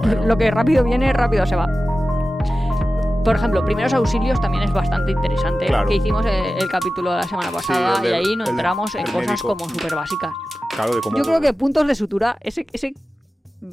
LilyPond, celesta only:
\new Staff \with { instrumentName = "Celesta" } { \time 4/4 \key f \minor \tempo 4 = 146 f'''8 des'''8 c'''8. bes''16 c'''8 des'''8 ees'''8 r8 | f'''8 bes''8 c'''8. aes''16 bes''8 c'''4. | f'''8 des'''8 c'''8. bes''16 c'''8 des'''8 ees'''8 r8 | f'''8 bes''8 c'''8. aes''16 c'''8. des'''8. c'''8 |
f'''8 des'''8 c'''8. bes''16 r8 des'''8 ees'''8 r8 | f'''8 bes''8 c'''8. aes''16 r8 c'''4. | f'''8 des'''8 c'''8. bes''16 r8 des'''8 ees'''8 r8 | }